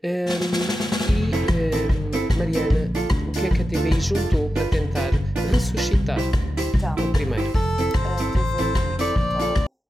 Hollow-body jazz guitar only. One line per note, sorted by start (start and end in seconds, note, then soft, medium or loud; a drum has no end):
1.33 1.45 C4 medium
1.33 1.45 E4 medium
1.33 1.46 A4 medium
1.72 1.85 C4 medium
1.72 1.86 E4 medium
1.72 1.86 A4 medium
2.13 2.26 C4 medium
2.13 2.26 E4 loud
2.13 2.27 A4 medium
2.31 muted hollow-body jazz guitar stroke soft
2.55 2.67 C4 medium
2.55 2.68 E4 loud
2.55 2.68 A4 medium
2.95 3.07 D4 medium
2.95 3.08 F4 medium
2.95 3.08 A4 medium
3.36 3.48 D4 medium
3.36 3.48 F4 medium
3.36 3.48 A4 medium
3.75 3.87 D4 medium
3.75 3.88 F4 medium
3.75 3.88 A4 loud
3.92 muted hollow-body jazz guitar stroke soft
4.15 4.28 D4 medium
4.15 4.28 F4 medium
4.15 4.29 A4 medium
4.56 4.68 D4 medium
4.56 4.69 F4 loud
4.56 4.69 B4 medium
4.96 5.08 D4 medium
4.96 5.09 F4 medium
4.96 5.09 B4 medium
5.36 5.48 D4 medium
5.36 5.49 F4 medium
5.36 5.49 B4 medium
5.53 muted hollow-body jazz guitar stroke soft
5.77 5.89 D4 medium
5.77 5.90 F4 medium
5.77 5.90 B4 loud
6.16 6.29 E4 medium
6.16 6.30 G4 medium
6.16 6.30 C5 loud
6.57 6.70 E4 medium
6.57 6.70 G4 medium
6.57 6.71 C5 medium
6.97 7.10 E4 medium
6.97 7.11 G4 medium
6.97 7.11 C5 loud
7.37 7.50 E4 medium
7.37 7.51 G4 medium
7.37 7.51 C5 medium
7.79 7.91 C4 medium
7.79 7.92 E4 medium
7.79 7.92 A4 medium
8.20 8.32 C4 medium
8.20 8.32 E4 medium
8.20 8.33 A4 medium
8.59 8.72 C4 medium
8.59 8.72 E4 medium
8.59 8.72 A4 medium
8.76 muted hollow-body jazz guitar stroke soft
8.99 9.12 C4 medium
8.99 9.12 E4 medium
8.99 9.13 A4 loud
9.39 9.52 D4 medium
9.39 9.53 F4 medium
9.39 9.54 A4 medium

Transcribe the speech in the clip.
Um, e, um, Mariana, o que é que a TVI juntou para tentar ressuscitar então, o primeiro? A TVI juntou